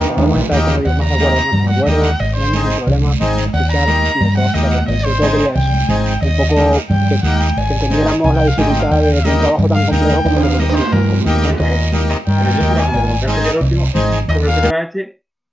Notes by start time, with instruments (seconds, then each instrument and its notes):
Already playing: trombone D#3
0.01 high timbale, short guiro
0.17 fingered electric bass D#2, cowbell, high conga, high timbale, long guiro
0.34 fingered electric bass A#1, low conga, low timbale
0.51 fingered electric bass D#2, accordion A#3 D#4 G4, low timbale, short guiro
0.68 low conga, low timbale, short guiro
0.85 fingered electric bass D#2, erhu F#5, cowbell, high conga, long guiro
1.03 erhu A#5
1.18 accordion A#3 D#4 G4, cowbell, high conga, short guiro
1.36 short guiro
1.52 fingered electric bass G2, cowbell, high conga, low conga, long guiro
1.69 erhu F#5, high conga
1.86 fingered electric bass D#2, accordion A#3 D#4 G4, erhu D#5, cowbell, high conga, short guiro
2.02 erhu F#5, short guiro
2.19 fingered electric bass G#1, erhu D#5, cowbell, high conga, long guiro
2.36 erhu C5
2.53 accordion C4 D#4 G#4, cowbell, high conga, short guiro
2.70 short guiro
2.87 fingered electric bass C2, cowbell, high conga, low conga, long guiro
3.04 high conga
3.20 fingered electric bass G#1, accordion C4 D#4 G#4, cowbell, high conga, low conga, short guiro
3.37 high conga, short guiro
3.54 fingered electric bass D#2, erhu F#5, cowbell, high conga, long guiro
3.71 erhu A#5
3.87 accordion A#3 D#4 G4, cowbell, high conga, short guiro
4.05 short guiro
4.21 fingered electric bass G2, cowbell, high conga, low conga, long guiro
4.38 erhu F#5, high conga
4.54 fingered electric bass D#2, accordion A#3 D#4 G4, erhu D#5, cowbell, high conga, low timbale, short guiro
4.71 erhu F#5, high conga, short guiro
4.88 fingered electric bass G#1, erhu D#5, cowbell, high conga, low conga, long guiro
5.05 erhu C5
5.21 accordion C4 D#4 G#4, cowbell, high conga, short guiro
5.39 short guiro
5.55 fingered electric bass C2, erhu G5, cowbell, high conga, low conga, long guiro
5.72 high conga
5.88 fingered electric bass G#1, accordion C4 D#4 G#4, erhu G#5, cowbell, high conga, low conga, short guiro
6.06 erhu G5, short guiro
6.22 fingered electric bass D#2, erhu D#5, cowbell, high conga, long guiro
6.56 accordion A#3 D#4 G4, cowbell, high conga, short guiro
6.73 short guiro
6.90 fingered electric bass G2, erhu G5, cowbell, high conga, low conga, long guiro
7.23 fingered electric bass D#2, accordion A#3 D#4 G4, erhu F#5, cowbell, high conga, short guiro
7.40 erhu G5, high conga, short guiro
7.57 fingered electric bass G#1, erhu G#5, cowbell, high conga, long guiro
7.90 accordion C4 D#4 G#4, cowbell, high conga, short guiro
8.07 short guiro
8.24 fingered electric bass C2, erhu G#5, cowbell, high conga, low conga, long guiro
8.36 erhu G5
8.47 erhu F5
8.58 fingered electric bass G#1, accordion C4 D#4 G4, erhu G#5, cowbell, high conga, low conga, low timbale, short guiro
8.70 erhu G5
8.74 high conga, short guiro
8.80 erhu F5
8.91 fingered electric bass D#2, erhu G5, cowbell, high conga, long guiro
9.03 erhu G5
9.14 erhu F5
9.25 accordion A#3 D#4 G4, erhu D#5, cowbell, high conga, short guiro
9.42 short guiro
9.58 fingered electric bass G2, cowbell, high conga, low conga, long guiro
9.75 erhu F5, high conga
9.91 fingered electric bass D#2, accordion A#3 D#4 A#4, erhu G5, cowbell, high conga, short guiro
10.09 high conga, short guiro
10.25 fingered electric bass D#2, cowbell, high conga, low conga, high timbale, long guiro
10.37 high timbale
10.43 erhu F5
10.47 high timbale
10.58 accordion A#3 D#4 G4, erhu D#5, cowbell, high conga, short guiro
10.69 high timbale
10.75 erhu C5, short guiro
10.81 low timbale
10.92 fingered electric bass G2, erhu A#4, cowbell, high conga, low conga, low timbale, long guiro
11.09 high conga
11.15 low timbale
11.26 fingered electric bass D#2, accordion A#3 D#4 G4, cowbell, high conga, short guiro
11.43 short guiro
11.48 low timbale
11.59 fingered electric bass D#2, trombone A#2, erhu D#5, cowbell, high conga, long guiro
11.92 accordion A#3 D#4 G4, high conga, short guiro
12.09 trombone C3, erhu D#5, short guiro
12.26 fingered electric bass G2, trombone D#3, erhu G5, cowbell, high conga, long guiro
12.43 high conga
12.60 fingered electric bass D#2, accordion A#3 D#4 G4, high conga, low timbale, short guiro
12.77 trombone D#3, erhu G#5, short guiro
12.94 fingered electric bass G#1, cowbell, high conga, long guiro
13.27 accordion C4 D#4 G#4, high conga, short guiro
13.45 short guiro
13.61 fingered electric bass C2, cowbell, high conga, long guiro
13.95 fingered electric bass G#1, accordion C4 D#4 G#4, high conga, low conga, short guiro
14.12 low conga, short guiro
14.28 fingered electric bass D#2, trombone A#2, erhu D#5, cowbell, high conga, long guiro
14.46 trombone A#2, erhu F5
14.63 accordion A#3 D#4 G4, high conga, short guiro